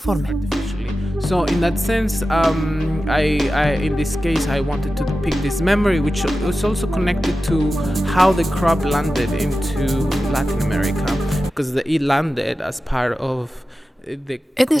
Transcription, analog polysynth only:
X:1
M:4/4
L:1/16
Q:1/4=125
K:Gm
V:1 name="Analog polysynth" clef=bass
D G, D G, =E G, z G, G, G G, D G, D G, G, | z G, G, D G, D G, G, G, D G, G, z2 G, G, | G G, G G, A G, z G, G, c G, G G, G G, G, | z G, G, G G, F G, G, G, =E G, G, G, z G, G, |
D G, D G, =E G, z G, G, G G, D G, D G, G, | z G, G, D G, D G, G, G, D G, G, G, z G, G, |]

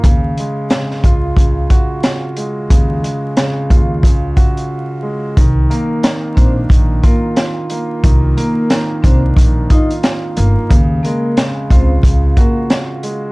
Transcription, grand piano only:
X:1
M:4/4
L:1/8
Q:"Swing 16ths" 1/4=90
K:Eblyd
V:1 name="Grand piano" clef=bass
_D, _A, D, F D, _G2 A, | _D, _A, D, F D, _G2 A, | E, B, E, D E, F2 B, | E, B, E, D E, F2 B, |
_D, _A, D, F D, _G2 A, |]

